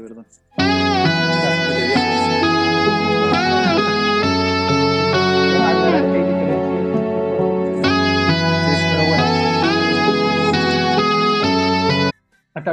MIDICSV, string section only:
0, 0, Header, 1, 2, 480
1, 0, Start_track
1, 0, Tempo, 909091
1, 306, Time_signature, 4, 2, 24, 8
1, 2705, Tempo, 899550
1, 6435, End_track
2, 0, Start_track
2, 0, Title_t, "String section"
2, 0, Program_c, 0, 48
2, 300, Note_on_c, 0, 80, 57
2, 302, Note_on_c, 0, 42, 49
2, 302, Note_on_c, 0, 59, 49
2, 304, Note_on_c, 0, 52, 45
2, 2205, Note_off_c, 0, 42, 0
2, 2205, Note_off_c, 0, 59, 0
2, 2205, Note_off_c, 0, 80, 0
2, 2206, Note_off_c, 0, 52, 0
2, 2228, Note_on_c, 0, 54, 54
2, 2228, Note_on_c, 0, 61, 50
2, 2228, Note_on_c, 0, 69, 60
2, 4129, Note_off_c, 0, 54, 0
2, 4129, Note_off_c, 0, 61, 0
2, 4129, Note_off_c, 0, 69, 0
2, 4147, Note_on_c, 0, 42, 62
2, 4147, Note_on_c, 0, 52, 53
2, 4147, Note_on_c, 0, 59, 50
2, 4147, Note_on_c, 0, 80, 65
2, 6044, Note_off_c, 0, 42, 0
2, 6044, Note_off_c, 0, 59, 0
2, 6045, Note_off_c, 0, 52, 0
2, 6045, Note_off_c, 0, 80, 0
2, 6064, Note_on_c, 0, 69, 62
2, 6065, Note_on_c, 0, 61, 47
2, 6066, Note_on_c, 0, 54, 57
2, 6435, Note_off_c, 0, 54, 0
2, 6435, Note_off_c, 0, 61, 0
2, 6435, Note_off_c, 0, 69, 0
2, 6435, End_track
0, 0, End_of_file